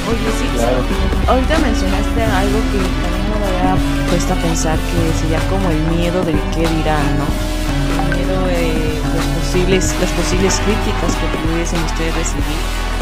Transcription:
Already playing: C3 C4 C5
0.04 kendang slap
0.21 C#4 C#5, kendang low
0.39 kendang slap
0.56 C#5
0.73 kendang slap
0.90 G3 G4 G5, kendang high
0.96 C2
1.24 G5
1.58 C#4 C#5, kendang high
1.75 kendang slap
1.92 C#5, kendang low
2.26 C3 C4 C5, kendang low
2.60 C5
2.94 C#4 D#4 D#5
3.27 D#5, kendang high, kendang low
3.45 kendang slap
3.62 C#3 C#4 C#5
3.95 C#5
4.29 C4 C5, kendang high
4.47 kendang slap
4.62 C5
4.96 G2 C#3 C#4 C#5, kendang low
5.31 C#5
5.64 C#4 D#4 D#5, kendang high, kendang low
5.98 D#5, kendang low
6.15 kendang slap
6.32 G3 G4 G5, kendang high
6.67 G5
7.00 C#4 D#4 D#5, kendang high
7.18 kendang slap
7.34 D#5, kendang low
7.68 C#3 C#4 C#5, kendang low
8.03 C#5
8.36 C4 C#4 C5
8.70 C5, kendang high, kendang low
8.87 kendang slap
9.03 C#3 C#4 C#5
9.22 kendang slap
9.38 C#5
9.55 kendang slap
9.71 C#4 D#4 D#5, kendang high
9.89 kendang slap
10.06 D#5
10.24 kendang slap
10.39 G2 G3 G4 G5, kendang low
10.57 kendang slap
10.74 G5
10.91 kendang slap
11.07 C#4 D#4 D#5, kendang high, kendang low
11.26 kendang slap

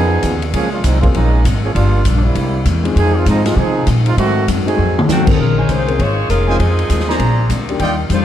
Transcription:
Already playing: F2 C#3 F3 B3 D#4 F4 G#4 A#4
0.23 D#2 C#3 B3 F4 A#4, kick, hi-hat pedal, ride
0.42 ride
0.53 C#2 F#2 F3 A#3 C4 C#4 G#4, kick, ride
0.72 G#3 A#3 C#4 F4
0.83 C2 F#2 F3 G#3 A#3 C4 D#4, kick, hi-hat pedal, ride
1.01 F#3 G#3 A#3 C4 C#4 F4 G#4, kick, ride
1.14 A#1 F#2 F3 G#3 A#3 C4 C#4 D#4, kick, ride
1.45 G#1 F#2 F3 A#3 C4, kick, hi-hat pedal, ride
1.63 F3 A#3 C#4 G#4
1.74 G1 G2 F3 G3 A#3 D4 F4, kick, ride
2.05 A#1 G2 F3 A#3 D4, kick, hi-hat pedal, ride
2.15 D4
2.23 G3 A#3 C4 E4
2.35 C2 C3 G#3 A#3 E4, kick, ride
2.65 E2 C3 G#3 A#3 E4, kick, hi-hat pedal, ride
2.83 F3 G#3 C4 D#4 G#4, ride
2.94 F2 D#3 G#3 C4 D#4 G#4, kick, ride
2.99 F3
3.16 G#3 C4 D#4 F4
3.25 F2 G#2 D#3 F3 G#3 C4 D#4, kick, hi-hat pedal, ride
3.44 F3 G#3 C4 D#4 F4 G#4, snare, ride
3.56 F2 C3 D#3 F3 G#3 C4 D#4 G#4, kick
3.87 F2 A#2 D#3 G#3 C4, kick, hi-hat pedal, ride
4.06 G#3 C4 D#4 F4, ride
4.17 G#2 D#3 F#3 A3 C4 F#4, kick, ride
4.47 F#2 G#2 F#3 A3 C4, kick, hi-hat pedal, ride
4.65 F#3 A3 C4 D#4 F#4 G#4, ride
4.76 F2 G#2 F#3 A3 C4
4.99 mid tom
5.08 D#2 G#2 F#3 A3 C4, snare, hi-hat pedal
5.12 D#3 F#4
5.25 D#3 A#3 C4 C#4 G#4, kick, crash
5.32 F#3 C4 D#4 A4
5.38 A#1 A#2 D#3 G#3 C#4 F4 A#4, kick
5.57 D#4 C5 C#5 G#5
5.69 C2 A#2 D#3 G#3 C#4 F4 C5, kick, hi-hat pedal, ride
5.87 D#3 A#3 C4 C#4 G#4, ride
5.99 G#1 A#2 D#3 G#3 C#4 F4 C5 C#5, kick, ride
6.29 F1 A#2 D#3 G#3 C#4 F4 A#4, kick, hi-hat pedal, ride
6.47 F3 G#3 C4 D#4 F4 G#4 C5 D#5 G#5
6.58 F2 D#3 F3 G#3 C4 D#4 G#4, kick, ride
6.79 ride
6.90 D#2 F2 D#3 G#3 C4, kick, hi-hat pedal, ride
7.00 snare
7.08 F3 A#3 C4 D4 G#4 C5 D5 A#5, snare
7.19 A#1 A#2 G#3 C4 D4, kick, ride
7.49 D2 A#2 G#3 C4 D4, kick, hi-hat pedal, ride
7.69 D#3 G3 A#3 D4 G4, ride
7.79 D#2 D#3 G3 D4 F4 D5 D#5 G5, kick, ride
8.09 F2 D#3 G3 A3 D4 F4 C5, kick, hi-hat pedal, ride

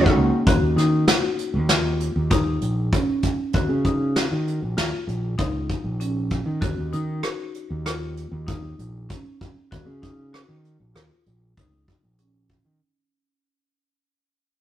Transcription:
Already playing: D#2
0.00 D#3 G#3 C#4 F#4
0.06 kick
0.15 C#2 A#3
0.47 D#2 F#4, kick, closed hi-hat
0.61 D#2
0.76 D#3 D#4, snare, closed hi-hat
1.08 F#4, snare, closed hi-hat
1.39 closed hi-hat
1.54 D#2
1.69 F4, snare, closed hi-hat
2.00 closed hi-hat
2.16 D#2
2.31 D#4, kick, closed hi-hat
2.61 A#1, closed hi-hat
2.92 C#4, kick, closed hi-hat
3.23 kick, closed hi-hat
3.53 D#2 F#4, kick, closed hi-hat
3.69 C#3
3.85 D#4, kick, closed hi-hat
4.16 F#4, snare, closed hi-hat
4.31 D#3
4.48 closed hi-hat
4.62 A#1
4.77 D#2 F4, snare, closed hi-hat
5.07 A#1, closed hi-hat
5.38 C#2 D#4, kick, snare, closed hi-hat
5.69 kick, closed hi-hat
5.84 A#1
6.00 C#4, closed hi-hat
6.30 kick, closed hi-hat
6.46 D#3
6.61 D#2 F#4, kick, closed hi-hat
6.78 D#2
6.93 D#3 D#4, closed hi-hat
7.23 F#4, cross-stick, closed hi-hat
7.54 closed hi-hat
7.70 D#2
7.86 F4, cross-stick, closed hi-hat
8.17 closed hi-hat
8.32 D#2
8.47 D#4, kick, closed hi-hat
8.79 A#1, closed hi-hat
9.09 C#4, kick, closed hi-hat
9.41 kick, closed hi-hat
9.71 D#2 F#4, kick, closed hi-hat
9.86 C#3
10.02 D#4, kick, closed hi-hat
10.33 F#4, cross-stick, closed hi-hat
10.49 D#3
10.65 closed hi-hat
10.80 A#1
10.95 D#2 F4, cross-stick, closed hi-hat
11.26 A#1, closed hi-hat
11.57 C#2 D#4, kick, closed hi-hat
11.88 kick, closed hi-hat
12.04 A#1
12.18 C#4, closed hi-hat
12.49 kick, closed hi-hat
12.65 D#3

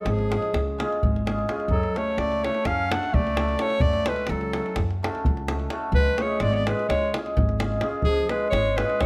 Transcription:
Already playing: G#3
0.01 F#3 A4
0.05 G#1 F3, davul high
0.11 G#4
0.19 davul high
0.29 G#3 C#4 F4 G#4, davul high
0.42 davul high
0.54 C#2, davul high, davul low
0.78 G#3 C#4 F4 G#4, davul high
0.93 davul high
1.03 G#1, davul low
1.16 davul high
1.26 G#3 C#4 F4 G#4, davul high
1.39 davul high
1.48 G#3 C#4 F4 G#4, davul high
1.60 davul high
1.68 F#2 F#3 A4, davul low
1.83 davul high
1.94 A3 C#4 F#4 A4 C#5, davul high
2.18 C#2 A3 D5, davul high
2.32 davul high
2.43 A3 C#4 F#4 A4 C#5, davul high
2.55 davul high
2.65 F#2 C#4 F5, davul high, davul low
2.90 A3 C#4 D4 F#4 A4 F#5, davul high
3.03 davul high
3.13 C#2 A3 D5, davul low
3.27 davul high
3.37 A3 C#4 F#4 A4, davul high
3.49 davul high
3.58 A3 C#4 F#4 A4, davul high
3.62 C#5
3.70 davul high
3.80 F#2 A3 D5, davul low
3.94 davul high
4.05 G#3 A3 C#4 F#4 A4 B4, davul high
4.16 davul high
4.27 C#2 F#3 A4, davul high
4.41 davul high
4.53 A3 C#4 F#4, davul high
4.58 A4
4.66 davul high
4.76 F#2, davul high, davul low
4.91 davul high
5.03 A3 C#4 F#4 A4, davul high
5.15 davul high
5.25 C#2, davul low
5.37 davul high
5.48 A3 C#4 F#4 A4, davul high
5.60 davul high
5.70 A3 C#4 F#4 A4, davul high
5.92 C#2 G#3 B4, davul low
6.07 davul high
6.17 G#3 A3 C#4 F4 G#4, davul high
6.22 C#5
6.40 G#1 G#3 D5, davul high
6.48 A3 B3 C#5
6.54 D5, davul high
6.66 G#3 C#4 F4 G#4 B4, davul high
6.79 davul high
6.87 C#2 G#3 C#5, davul high, davul low
7.14 G#3 C#4 F4 G#4, davul high
7.26 davul high
7.37 G#1, davul low
7.49 davul high
7.60 G#3 C#4 F4 G#4, davul high
7.72 davul high
7.81 G#3 C#4 F4 G#4, davul high
8.02 C#2 F3 G#4, davul low
8.17 davul high
8.29 G#3 C#4 F4 G#4 B4, davul high
8.50 G#1 C#5, davul high
8.54 G#3
8.65 davul high
8.76 G#3 C#4 F4 G#4 B4, davul high
8.82 G#3
8.90 davul high
9.01 C#2 C#5, davul high, davul low

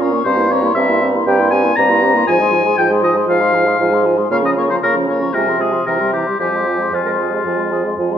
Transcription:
Already playing: A#2
0.00 C#4 F4 C#5 A#5
0.12 A#3 C#4 C#6
0.24 G2 C4 G4 C5 A#5
0.38 A#3 E4 C6
0.50 C4 G4 C#5 A#5
0.63 A#3 E4 C6
0.75 G2 C4 G4 E5 A#5
0.88 A#3 E4 C6
1.01 C4 G4 A#5
1.13 A#3 E4 C6
1.26 G2 C4 G4 G5 A#5
1.39 A#3 E4 C6
1.50 C4 G4 G#5 A#5
1.64 A#3 E4 C6
1.76 G2 C4 G4 A#5
1.89 A#3 E4 C6
2.02 C4 G4 A#5
2.14 A#3 E4 C6
2.27 G#2 F3 F4 G#5
2.40 G#3 G#4 C6
2.51 F3 F4 G#5
2.64 G#3 G#4 C6
2.77 G#2 F3 F4 G5 G#5
2.90 G#3 G#4 C6
3.03 F3 F4 D#5 G#5
3.15 G#3 G#4 C6
3.27 G#2 F3 F4 F5 G#5
3.40 G#3 G#4 C6
3.52 F3 F4 G#5
3.65 G#3 G#4 C6
3.79 G#2 F3 F4 G#5
3.91 G#3 G#4 C6
4.05 F3 F4 G#5
4.17 G#3 G#4 C6
4.30 C#3 A#3 F4 F5 C#6
4.43 F3 C#4 D#5 A#5
4.56 A#3 F4 C#5 C#6
4.70 F3 C#4 C5 A#5
4.82 C#3 A#3 F4 A#4 C#6
4.95 F3 C#4 A#5
5.08 A#3 F4 C#5 C#6
5.21 F3 C#4 A#5
5.34 C3 G#3 F4 A#4 G#5
5.47 F3 G#4 C6
5.59 G#3 F4 G#4 G#5
5.72 F3 G#4 C6
5.86 C3 E3 E4 A#4 A#5
5.99 G3 G4 C6
6.13 E3 E4 G4 A#5
6.26 G3 G4 C6
6.39 F2 F3 F4 G4 G#5
6.52 G#3 G#4 C6
6.65 F3 F4 G#5
6.79 G#3 G#4 C6
6.92 F2 F3 F4 C5 G#5
7.04 G#3 A#4 C6
7.18 F3 G#4 G#5
7.32 G#3 G4 C6
7.44 F2 F3 F4 G#5
7.58 G#3 C6
7.72 F3 G#4 G#5
7.84 G#3 C6
7.98 F2 F3 F4 G#5
8.11 G#3 C6

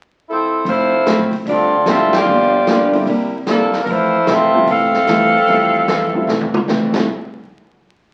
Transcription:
0.28 F3 C4 E4 A4
0.65 F1 F3 A3 C4 E4 F4 C5, open hi-hat
1.06 F3 A3 C4 E4, snare, closed hi-hat
1.19 A1
1.32 C2, open hi-hat
1.45 D2 D3 G3 C4 F4 A4 D5, open hi-hat
1.86 G#1 D3 F3 G3 A3 C4 E4 F4 A4 E5, snare, closed hi-hat
2.13 A#3 F4 G4 D5, snare, ride
2.25 G1 G2 F3 A#3
2.29 D4
2.67 G2 F3 A#3 D4, snare, closed hi-hat
2.93 D3 G3 A#3 C4 E4, open hi-hat
3.05 C2 C3 G3 A#3 E4, open hi-hat
3.47 C3 F3 G3 A#3 D4 E4 A4, snare, closed hi-hat
3.73 snare, open hi-hat
3.83 F2 A#4, open hi-hat
3.88 F2 E3 A3 C4 E4 F4 C5
4.26 F2 C3 E3 A3 C4 F4 A4 E5, snare, closed hi-hat
4.54 F3 G3 A3 C4 E4
4.66 C2 F2 E3 A3 C4 E5 F5, open hi-hat
4.70 A4
4.94 snare
5.07 E2 F2 E3 F3 G3 A3 C4 E4, snare, closed hi-hat
5.47 F2 E3 F3 G3 A3 C4, open hi-hat
5.87 F2 E3 A3 C4, snare, closed hi-hat
6.14 F3 G3 A3 C4 E4
6.27 C2 F2 E3 A3 C4, snare
6.41 floor tom
6.54 mid tom
6.68 F2 E3 A3 C4, snare
6.93 F1 F2 E3 F3 G3 A3 C4 E4, kick, snare, crash

